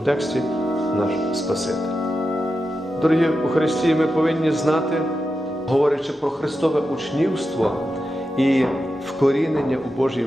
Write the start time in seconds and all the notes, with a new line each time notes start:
0.04 F#2 A#3 D#4 F#4 E5
1.40 A#3 C#4 F#4 E5
2.79 B3 F#4 D#5
4.34 B3 D#4 F#4 D#5
6.32 F#2 A#3 C#4 F#4 C#5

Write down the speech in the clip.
тексті наш Спаситель. Дорогі у Христі, ми повинні знати, говорячи про Христове учнівство і вкорінення у Божій